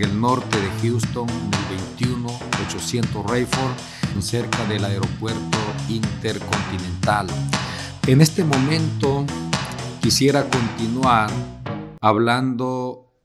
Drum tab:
HH |xoxoxoxo|xoxoxoxo|xoxoxoxo|xoxoxoxo|
CP |--x---x-|--x---x-|--x---x-|--x---x-|
BD |o-o-o-o-|o-o-o-o-|o-o-o-o-|o-o-o-o-|

HH |xoxoxoxo|xoxoxo--|
CP |--x---x-|--x-----|
BD |o-o-o-o-|o-o-o---|